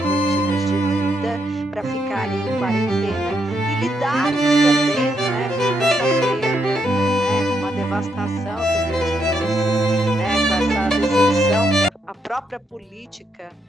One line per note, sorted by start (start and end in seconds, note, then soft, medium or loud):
0.03 1.62 G2 medium
0.03 0.49 D4 medium
0.03 0.51 C5 medium
0.03 0.51 C6 medium
0.49 1.60 D4 medium
0.49 1.39 B4 medium
0.49 1.39 B5 medium
1.82 1.91 C3 medium
1.82 2.16 C4 medium
1.82 2.12 C5 medium
2.15 2.25 A2 medium
2.15 2.27 A3 medium
2.15 2.19 A4 soft
2.15 2.27 A4 medium
2.25 2.50 G2 soft
2.25 2.46 G3 soft
2.25 2.46 G4 soft
2.25 2.48 G4 medium
2.47 2.58 C3 medium
2.47 2.59 C4 medium
2.47 2.56 C5 medium
2.47 2.60 C5 medium
2.57 2.70 B2 medium
2.57 2.69 B3 medium
2.57 2.61 B4 soft
2.57 2.67 B4 medium
2.68 2.89 A2 medium
2.68 2.90 A3 medium
2.68 2.88 A4 medium
2.88 3.10 G2 medium
2.88 3.11 G3 medium
2.88 3.10 G4 medium
2.88 3.09 G4 medium
3.09 3.18 F2 medium
3.09 3.32 F3 medium
3.09 3.29 F4 medium
3.09 3.32 F4 medium
3.30 3.53 G2 medium
3.30 3.53 G3 medium
3.30 3.38 G4 medium
3.30 3.50 G4 medium
3.50 3.84 A2 medium
3.50 3.81 A3 medium
3.50 3.83 A4 medium
3.50 3.82 A4 medium
3.82 4.15 B2 medium
3.82 3.90 B3 medium
3.82 4.12 B4 medium
3.82 3.90 B4 medium
4.13 4.24 C3 medium
4.13 4.25 C4 medium
4.13 4.24 C5 medium
4.13 4.25 C5 medium
4.23 4.29 D3 medium
4.23 4.33 D4 medium
4.23 4.33 D5 medium
4.23 4.29 D5 medium
4.34 4.96 D3 medium
4.34 4.96 D4 medium
4.34 4.98 D5 medium
4.34 4.98 D5 loud
4.97 5.17 C3 medium
4.97 5.17 C4 medium
4.97 5.16 C5 medium
4.97 5.17 C5 medium
5.17 5.54 B2 medium
5.17 5.30 G4 medium
5.17 5.26 D5 loud
5.17 5.29 G5 medium
5.28 5.40 F4 medium
5.28 5.39 F5 medium
5.37 5.51 G4 medium
5.37 5.50 G5 medium
5.48 5.58 F4 medium
5.48 5.59 C5 medium
5.48 5.57 F5 medium
5.57 5.95 B2 medium
5.57 5.71 G4 medium
5.57 5.67 B4 loud
5.57 5.70 G5 medium
5.69 5.81 F4 medium
5.69 5.81 F5 medium
5.79 5.92 G4 medium
5.79 5.93 E5 loud
5.79 5.92 G5 medium
5.90 6.00 F4 medium
5.90 6.02 D5 medium
5.90 5.99 F5 medium
6.00 6.38 C3 medium
6.00 6.12 G4 medium
6.00 6.21 C5 loud
6.00 6.13 G5 medium
6.10 6.23 E4 medium
6.10 6.23 E5 medium
6.22 6.33 G4 medium
6.22 6.30 B4 medium
6.22 6.34 G5 medium
6.32 6.42 E4 medium
6.32 6.43 E5 medium
6.42 6.81 C3 medium
6.42 6.55 G4 medium
6.42 6.50 A4 medium
6.42 6.55 G5 medium
6.53 6.65 E4 soft
6.53 6.65 E5 medium
6.64 6.76 G4 medium
6.64 6.77 G4 medium
6.64 6.77 G5 medium
6.75 6.85 E4 medium
6.75 6.86 A4 medium
6.75 6.86 E5 medium
6.84 7.24 G2 medium
6.84 6.98 B3 medium
6.84 8.14 B4 medium
6.84 6.99 G5 medium
6.96 7.09 D4 soft
6.96 7.10 B5 soft
7.07 7.20 B3 soft
7.07 7.20 G5 soft
7.18 7.28 D4 soft
7.18 7.29 B5 soft
7.28 7.67 G2 medium
7.28 7.41 B3 soft
7.28 7.42 G5 soft
7.40 7.52 D4 soft
7.40 7.52 B5 soft
7.50 7.63 B3 soft
7.50 7.62 G5 soft
7.61 7.71 D4 soft
7.61 7.71 B5 soft
7.72 8.10 G2 medium
7.72 7.84 B3 soft
7.72 7.84 G5 medium
7.83 7.95 D4 soft
7.83 7.95 B5 soft
7.93 8.06 B3 soft
7.93 8.06 G5 soft
8.04 8.15 D4 soft
8.04 8.14 B5 soft
8.15 8.54 G2 medium
8.15 8.28 B3 soft
8.15 8.28 G5 soft
8.26 8.39 D4 soft
8.26 8.38 B5 soft
8.37 8.50 B3 soft
8.37 8.49 G5 soft
8.48 8.59 D4 soft
8.48 8.58 B5 soft
8.58 9.46 E2 medium
8.58 10.24 E4 medium
8.58 8.89 E5 medium
8.58 10.24 G5 medium
8.92 9.03 C5 medium
9.01 9.21 B4 medium
9.22 9.33 E5 medium
9.34 9.43 D5 medium
9.43 10.28 A2 medium
9.43 10.08 C5 medium
10.07 10.20 B4 medium
10.19 10.27 C5 medium
10.27 11.10 D2 medium
10.27 11.88 D4 medium
10.27 10.59 D5 loud
10.27 11.88 F5 medium
10.61 10.65 B4 medium
10.70 10.78 A4 medium
10.91 10.95 D5 loud
11.03 11.07 C5 medium
11.12 11.88 G2 medium
11.12 11.32 B4 loud
11.32 11.55 C5 loud
11.53 11.73 E5 loud
11.73 11.86 D5 loud
11.84 11.88 F5 loud